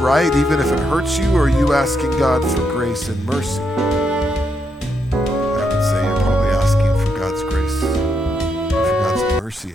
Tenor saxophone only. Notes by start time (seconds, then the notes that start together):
Already playing: F4
0.77 E4
1.67 D#4
3.47 D4
5.25 C#4
7.06 D#4
7.96 E4
8.84 F#4